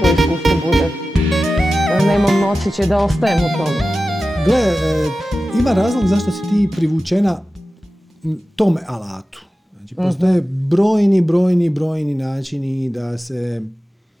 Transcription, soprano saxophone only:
0.04 A#4
0.18 A#4
0.45 A#4
0.72 A#4
1.32 C#5
1.43 D#5
1.59 F#5
1.73 G5
1.87 D#5
1.99 A#4
2.15 G4
2.28 F4
3.26 G5
3.39 F5
3.55 A#4
3.66 C#5
3.81 F5
3.95 G5
4.08 F5
4.22 D#5
4.38 D5
4.51 C#5
4.92 C5
5.06 A#4
5.21 C5
5.33 A#4
5.49 G4
5.64 G#4
8.82 E5
8.97 F5
9.07 G5
9.16 F5
9.23 D#5
9.38 G5
9.52 G#5

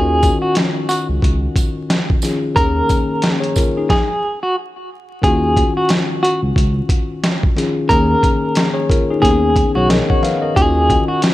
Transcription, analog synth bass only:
Already playing: D#2
1.09 C#2
1.23 C#2
2.57 D#2
5.23 D#2
6.43 C#2
6.56 C#2
7.90 D#2
9.23 D#2
9.76 B1
10.57 D#2

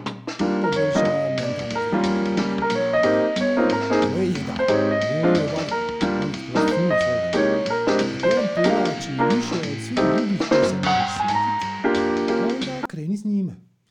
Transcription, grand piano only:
0.40 G3 A#3 D4 F4
0.64 A#4
0.76 C#5
0.95 G3 A#3 D4 F4 D#5
1.43 D5
1.75 A#4
1.92 G3 A#3 C#4 F4
2.37 G3 A#3 C#4 G4
2.62 A#4
2.75 C#5
2.93 D#5
3.03 A#3 C4 D#4 G4
3.40 C#5
3.57 A#3 C4 D#4 F4
3.73 A#4
3.90 A#3 C4 D#4 G#4
4.59 C5
4.68 G#3 C4 D#4 G4 C#5
4.91 D#5
5.23 G#3 C4 D4 F4
5.38 D5
5.71 A#4
6.02 G3 A#3 D4 F4
6.55 G3 A#3 D4 D#4 A#4
6.71 C5
6.90 D#5
7.33 G#3 A#3 D#4 G4 C#5
7.70 A#4
7.87 G#3 C4 D4 G4
8.23 C5
8.37 D5
8.57 D#5
8.64 A#3 D4 F4 G4
8.70 F5
9.19 A#3 D4 F4 A#4
9.96 A3 C4 D#4 G4
10.51 A#3 C4 F#4 C5
10.86 F#5
11.00 G5
11.19 G#5
11.30 A5
11.35 A#5
11.84 A#3 D4 F4 G4
12.28 A#3 C#4 F4 G4

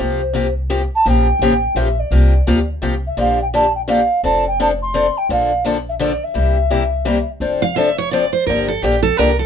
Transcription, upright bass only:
0.00 C2
1.06 A#1
1.39 A1
1.75 A#1
2.11 C2
2.47 D2
2.82 C2
3.17 A#1
4.23 F1
5.29 A#1
6.35 C2
7.40 F1
8.47 G1
8.82 A#1
9.19 C2

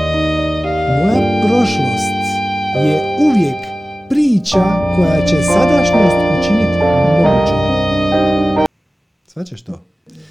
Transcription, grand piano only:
Already playing: D#2 D5
0.14 D#4
0.38 D5
0.64 G4
0.89 D5
1.10 G2 A#3 F4 A4 D5
2.73 G4 C5 D#5 G5
4.52 A#1 D5 G5 A#5 D6
4.80 F2
5.03 C4
5.26 D4
5.48 F4 C5 F5 A5 C6
5.72 D4
5.93 F4 A#4 D#5 G5 A#5
6.16 D4
6.37 C4
6.60 F2
6.81 C4 A4 D5 F5 A5
7.03 F2
7.23 C2 A#4 D#5 G5 A#5
7.47 G2
7.69 C4
7.91 D4
8.12 D#4 G4 C5 D#5 G5
8.35 D4
8.56 D#4 A#4 D#5 G5 A#5

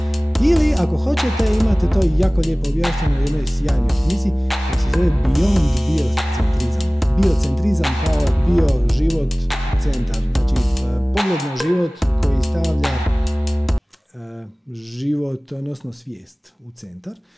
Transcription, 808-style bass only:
Already playing: D2
0.35 D2
0.56 D2
1.39 D2
1.60 D2
1.81 F2
1.92 D2
2.02 F1
2.23 F1
3.06 F1
3.69 C2
3.89 C2
4.73 C2
4.94 C2
5.14 D2
5.25 C2
5.35 D2
5.56 D2
6.39 D2
7.02 D2
7.23 D2
8.06 D2
8.27 D2
8.48 F2
8.58 D2
8.69 F1
8.89 F1
9.73 F1
10.35 C2
10.56 C2
12.02 D2
12.23 D2
13.06 D2
13.69 D2

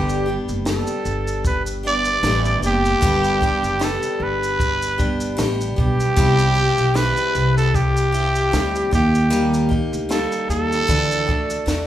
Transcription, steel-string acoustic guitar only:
Already playing: G2 D3 G3 B3 D4 G4
0.26 G3 B3 D4 G4
0.65 G3 B3 D4 G4
1.83 G3 B3 D4 G4
2.23 G3 B3 D4 G4
2.62 G3 B3 D4 G4
3.01 G2 D3 G3 B3 D4 G4
3.41 G3 B3 D4 G4
3.79 G3 B3 D4 G4
4.98 G3 B3 D4 G4
5.37 G3 B3 D4 G4
5.76 G3 B3 D4 G4
6.16 C3 G3 C4 E4 G4
6.55 E4 G4
6.59 C4
6.94 G3 C4 E4 G4
8.12 C4 E4 G4
8.52 G3 C4 E4 G4
8.91 A#3 D#4 G4
9.30 D#3 G3 A#3 D#4 G4
9.69 D#4 G4
9.73 A#3
10.09 G3 A#3 D#4 G4
10.87 D3 E3 A3 D4 F#4 D5
11.27 D4 F#4 D5
11.31 A3
11.66 A3 D4 F#4 D5

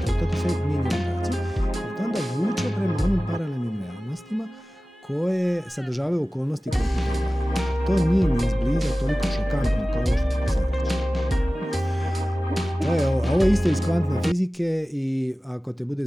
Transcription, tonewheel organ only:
0.03 F3 C4
0.10 G#3 D#4
2.11 F3 C4
2.17 D#4 G#4
6.67 D#3 A#3
6.74 C4 G4
8.76 D#3 A#3
8.82 C4 G4
10.02 D#3 A#3
10.08 C4 G4
12.11 A#3 D#4
12.18 C4 G4
13.36 F3 C4
13.43 G#3 D#4

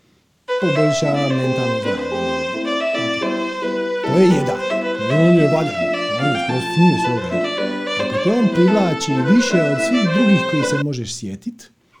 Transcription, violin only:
0.49 B4
0.62 C5
0.76 E5
1.03 E5
1.16 D5
1.30 C5
1.85 B4
2.00 C5
2.67 D5
2.80 E5
2.95 D5
3.22 C5
3.62 B4
4.03 A4
4.30 B4
4.43 B4
4.57 C5
4.70 E5
4.84 B4
4.97 C5
5.10 E5
5.38 E5
5.53 F5
5.67 E5
5.94 D5
6.21 F5
6.35 G5
6.49 A5
7.04 B4
7.17 C5
7.31 E5
7.44 D5
7.58 B4
7.87 D5
8.00 C5
8.13 D5
8.27 C5
8.54 B4
8.68 A4
9.25 B4
9.39 C5
9.53 E5
9.78 E5
9.94 D5
10.08 C5
10.63 B4
10.75 C5

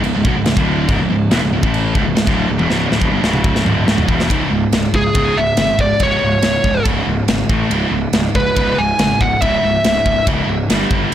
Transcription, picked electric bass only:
0.04 C#1
0.16 C#1
0.25 B1
0.37 C#1
0.47 C#1
0.56 D1
0.89 C#1
1.00 C#1
1.11 C#1
1.32 E1
1.43 C#1
1.53 C#1
1.63 A1
1.95 C#1
2.07 C#1
2.17 C#1
2.27 D1
2.49 C#1
2.60 E1
2.70 C#1
2.91 D1
3.02 E1
3.12 G1
3.22 C#1
3.65 D1
3.87 C#1
4.09 E1
4.30 C#1
4.51 C#1
4.72 C#1
4.94 C#1
5.15 C#1
5.36 C#1
5.57 G#1
5.79 C#1
6.00 C#1
6.22 C#1
6.43 C#1
6.64 C#1
6.86 C#1
7.07 C#1
7.28 G#1
7.49 A1
7.70 C#1
7.91 C#1
8.13 C#1
8.35 C#1
8.57 C#1
8.78 C#1
8.99 G#1
9.21 C#1
9.42 C#1
9.63 C#1
9.85 C#1
10.06 C#1
10.27 C#1
10.47 C#1
10.69 G1
10.91 G1

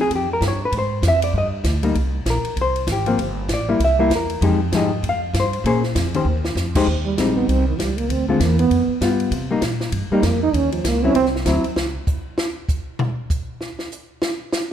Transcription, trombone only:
7.05 G3
7.17 G#3
7.36 B3
7.49 C4
7.68 D#3
7.80 G3
7.97 A#3
8.11 C4
8.29 G#3
8.42 A#3
8.60 B3
10.12 G3
10.25 A#3
10.43 D#4
10.55 C#4
10.72 F3
10.86 A#3
11.05 C#4
11.16 C4

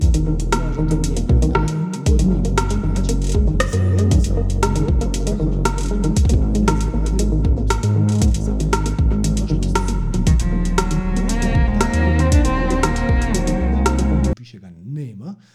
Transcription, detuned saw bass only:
0.14 E1
0.78 E1
1.29 B1
1.42 B1
1.55 G#1
2.19 F#1
2.83 F#1
3.73 F#2
4.24 F#1
4.88 F#1
5.40 F#1
6.29 G#1
6.93 G#1
7.83 G#2
8.34 G#1
8.99 G#1
9.50 F#1
10.01 D#1
10.14 D#1
10.40 D#1
11.04 D#1
11.93 D#2
12.45 D#1
13.09 D#1
13.60 C2

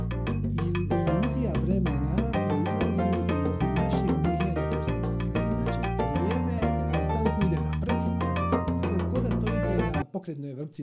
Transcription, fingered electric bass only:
Already playing: A#1
0.28 G1
1.07 D2
1.55 C2
2.33 G2
2.81 F2
3.60 C2
4.08 D#2
4.87 A#1
5.35 A#1
6.14 F2
6.62 D#2
7.41 D#2
7.88 F2
8.67 F2
9.15 A#1
9.95 F2

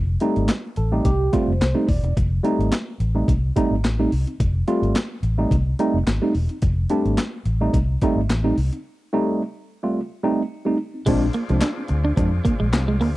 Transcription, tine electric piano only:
0.21 G3 A3 C4 D#4
0.77 A4
0.92 G3 A3 C4 D#4 G4
1.05 G4
1.32 G3 A3 C4 F4 C5
1.61 C5
1.74 G3 A3 C4 D#4
1.89 D5
2.04 C4 D#4
2.44 G3 A3 C4 D#4
3.15 G3 A3 C4 D#4
3.56 G3 A3 C4 D#4
3.99 G3 A3 C4 D#4
4.27 C4 D#4
4.67 G3 A3 C4 F4
5.38 G3 A3 C4 D#4
5.79 G3 A3 C4 D#4
6.22 G3 A3 C4 D#4
6.50 C4 D#4
6.90 G3 A3 C4 D4
7.61 G3 A3 C4 D#4
8.02 G3 A3 C4 D#4
8.44 G3 A3 C4 D#4
8.72 C4 D#4
9.13 G3 A3 C4 D#4
9.83 G3 A3 C4 F4
10.23 G3 A3 C4 D#4
10.65 G3 A3 C4 D#4
10.94 C4 D#4
11.08 F3 G#3 C4 D4
11.50 F3 G#3 C4 D4
11.77 C4 D4
11.90 C4 D4
12.17 F3 G#3 C4 D4
12.44 C4 D4
12.72 C4 D4

